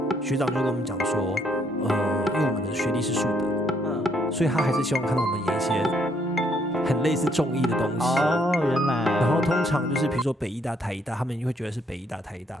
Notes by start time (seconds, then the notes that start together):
Already playing: C4 D4 F4 C5
0.11 D#4, cross-stick
0.28 G#3
0.48 cross-stick
0.55 D#4 G4 G#4 C5
1.00 D#4 G4 G#4 C5, claves
1.37 claves
1.45 D#4 G4 G#4 C5
1.90 D#4 G4 G#4 C5, cross-stick
2.27 cross-stick
2.34 D#4 G4 G#4 C5
2.79 D#4 G4 G#4 C5, claves
3.16 D#4 G4 G#4 C5
3.69 cross-stick
3.91 F3 D4 F6
4.06 cross-stick
4.14 C4 E4 F4 A4
4.41 C5
4.58 C4 E4 F4 A4 D6, claves
4.73 D6
4.95 claves
5.03 C4 E4 F4 A4
5.18 C6
5.26 C6
5.48 C4 E4 F4 A4, cross-stick
5.70 A5
5.85 A5, cross-stick
5.93 C4 E4 F4 A4
6.37 C4 E4 F4 A4 A5, claves
6.52 A5
6.74 C4 E4 F4 A4
7.27 D#4, cross-stick
7.64 cross-stick
7.70 G#3 D#4 G4 G#4 C5
8.17 D#4 G4 G#4 C5 F6, claves
8.31 F6
8.54 claves
8.61 D#4 G4 G#4 C5
8.76 D#6
8.84 D#6
9.06 D#4 G4 G#4 C5, cross-stick
9.43 cross-stick, claves
9.51 D#4 G4 G#4 C5 F6
9.96 D#4 G4 G#4 C5, claves
10.18 C6